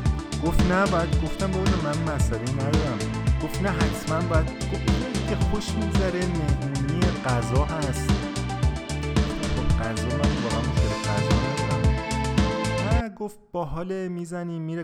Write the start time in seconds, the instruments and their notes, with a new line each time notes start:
Already playing: string machine D4
0.05 picked electric bass D2, string machine A3 E4 D5, synth arpeggio sound A3, kick, closed hi-hat
0.19 synth arpeggio sound E4, closed hi-hat
0.32 picked electric bass D2, synth arpeggio sound A3, closed hi-hat
0.46 picked electric bass D2, synth arpeggio sound A4, closed hi-hat
0.59 picked electric bass D2, synth arpeggio sound A3, kick, snare, closed hi-hat
0.72 synth arpeggio sound E4, closed hi-hat
0.86 picked electric bass D2, synth arpeggio sound A3, snare, closed hi-hat
0.99 picked electric bass D2, synth arpeggio sound A4, closed hi-hat
1.13 picked electric bass E2, synth arpeggio sound A3, kick, closed hi-hat
1.26 synth arpeggio sound E4, closed hi-hat
1.39 picked electric bass D2, synth arpeggio sound A3, closed hi-hat
1.53 picked electric bass D2, synth arpeggio sound A4, closed hi-hat
1.66 picked electric bass A1, synth arpeggio sound A3, kick, snare, closed hi-hat
1.80 synth arpeggio sound E4, closed hi-hat
1.93 picked electric bass A1, synth arpeggio sound A3, closed hi-hat
2.06 picked electric bass D2, synth arpeggio sound A4, closed hi-hat
2.20 picked electric bass A1, synth arpeggio sound A3, string machine C4 E4 C5, kick, closed hi-hat
2.33 synth arpeggio sound E4, closed hi-hat
2.47 picked electric bass A1, synth arpeggio sound A3, closed hi-hat
2.60 picked electric bass A1, synth arpeggio sound A4, closed hi-hat
2.73 picked electric bass A1, synth arpeggio sound A3, kick, snare, closed hi-hat
2.87 synth arpeggio sound E4, closed hi-hat
3.00 picked electric bass A1, synth arpeggio sound A3, closed hi-hat
3.14 picked electric bass A1, synth arpeggio sound A4, closed hi-hat
3.27 picked electric bass C2, synth arpeggio sound A3, kick, closed hi-hat
3.40 synth arpeggio sound E4, closed hi-hat
3.54 picked electric bass C2, synth arpeggio sound A3, closed hi-hat
3.67 picked electric bass C2, synth arpeggio sound A4, closed hi-hat
3.81 picked electric bass A1, synth arpeggio sound A3, kick, snare, closed hi-hat
3.94 synth arpeggio sound E4, closed hi-hat
4.07 picked electric bass A1, synth arpeggio sound A3, closed hi-hat
4.21 picked electric bass A1, synth arpeggio sound A4, closed hi-hat
4.34 picked electric bass C2, synth arpeggio sound G3, string machine E4 G4, kick, closed hi-hat
4.48 synth arpeggio sound C4, closed hi-hat
4.61 picked electric bass C2, synth arpeggio sound G3, closed hi-hat
4.74 picked electric bass C2, synth arpeggio sound E4, closed hi-hat
4.88 picked electric bass C2, synth arpeggio sound G3, kick, snare, closed hi-hat
5.01 synth arpeggio sound C4, closed hi-hat
5.14 picked electric bass C2, synth arpeggio sound G3, snare, closed hi-hat
5.28 picked electric bass C2, synth arpeggio sound E4, closed hi-hat
5.41 picked electric bass E2, synth arpeggio sound G3, kick, closed hi-hat
5.55 synth arpeggio sound C4, closed hi-hat
5.68 picked electric bass E2, synth arpeggio sound G3, closed hi-hat
5.81 picked electric bass E2, synth arpeggio sound E4, closed hi-hat
5.95 picked electric bass C2, synth arpeggio sound G3, kick, snare, closed hi-hat
6.08 synth arpeggio sound C4, closed hi-hat
6.21 picked electric bass C2, synth arpeggio sound G3, closed hi-hat
6.35 picked electric bass C2, synth arpeggio sound E4, closed hi-hat
6.48 picked electric bass B1, synth arpeggio sound G3, string machine B3 D4 G4 D5, kick, closed hi-hat
6.62 synth arpeggio sound D4, closed hi-hat
6.75 picked electric bass B1, synth arpeggio sound G3, closed hi-hat
6.88 picked electric bass B1, synth arpeggio sound G4, closed hi-hat
7.02 picked electric bass B1, synth arpeggio sound G3, kick, snare, closed hi-hat
7.15 synth arpeggio sound D4, closed hi-hat
7.28 picked electric bass B1, synth arpeggio sound G3, closed hi-hat
7.42 picked electric bass B1, synth arpeggio sound G4, closed hi-hat
7.55 picked electric bass D2, synth arpeggio sound G3, kick, closed hi-hat
7.69 synth arpeggio sound D4, closed hi-hat
7.82 picked electric bass D2, synth arpeggio sound G3, closed hi-hat
7.96 picked electric bass D2, synth arpeggio sound G4, closed hi-hat
8.09 picked electric bass B1, synth arpeggio sound G3, kick, snare, closed hi-hat
8.22 synth arpeggio sound D4, closed hi-hat
8.36 picked electric bass B1, synth arpeggio sound G3, closed hi-hat
8.49 picked electric bass B1, synth arpeggio sound G4, closed hi-hat
8.62 picked electric bass D2, string machine A3 E4 D5, synth arpeggio sound A3, kick, closed hi-hat
8.76 synth arpeggio sound E4, closed hi-hat
8.89 picked electric bass D2, synth arpeggio sound A3, closed hi-hat
9.03 picked electric bass D2, synth arpeggio sound A4, closed hi-hat
9.16 picked electric bass D2, synth arpeggio sound A3, kick, snare, closed hi-hat
9.30 synth arpeggio sound E4, closed hi-hat
9.43 picked electric bass D2, synth arpeggio sound A3, snare, closed hi-hat
9.56 picked electric bass D2, synth arpeggio sound A4, closed hi-hat
9.70 picked electric bass E2, synth arpeggio sound A3, kick, closed hi-hat
9.83 synth arpeggio sound E4, closed hi-hat
9.97 picked electric bass E2, synth arpeggio sound A3, closed hi-hat
10.10 picked electric bass E2, synth arpeggio sound D5, closed hi-hat
10.24 picked electric bass D2, synth arpeggio sound A3, kick, snare, closed hi-hat
10.37 synth arpeggio sound D4, closed hi-hat
10.50 picked electric bass D2, synth arpeggio sound A4, violin section B4 D5, closed hi-hat
10.64 picked electric bass D2, synth arpeggio sound A4, closed hi-hat
10.77 picked electric bass A1, string machine E3 A3 C4 A4, synth arpeggio sound A3, violin section A4 C5, kick, closed hi-hat, crash
10.90 synth arpeggio sound E4, closed hi-hat
11.04 picked electric bass A1, synth arpeggio sound A3, closed hi-hat
11.17 picked electric bass A1, synth arpeggio sound A4, closed hi-hat, high tom
11.31 picked electric bass A1, synth arpeggio sound A3, kick, snare, closed hi-hat
11.44 synth arpeggio sound E4, closed hi-hat
11.57 picked electric bass A1, synth arpeggio sound A3, closed hi-hat
11.71 picked electric bass A1, synth arpeggio sound A4, closed hi-hat, high tom
11.84 picked electric bass C2, synth arpeggio sound A3, violin section E4 A4, kick, closed hi-hat
11.97 synth arpeggio sound E4, closed hi-hat
12.11 picked electric bass C2, synth arpeggio sound A3, closed hi-hat
12.24 picked electric bass C2, synth arpeggio sound A4, closed hi-hat
12.38 picked electric bass A1, synth arpeggio sound A3, violin section A4 C5, kick, snare, closed hi-hat
12.51 synth arpeggio sound E4, closed hi-hat
12.64 picked electric bass A1, synth arpeggio sound A3, closed hi-hat
12.78 picked electric bass A1, synth arpeggio sound A4, closed hi-hat
12.91 picked electric bass A1, synth arpeggio sound A3, violin section A4 C5, kick, closed hi-hat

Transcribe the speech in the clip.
گفت نه باید گفتم بابا من مسئله ندارم. گفت نه حتما باید گفت بیا دیگه خوش میگذره مهمونی غذا هست. گفتم خب غذا من واقعا مشکل غذا ندارم. نه گفت باحال می‌زنیم میره.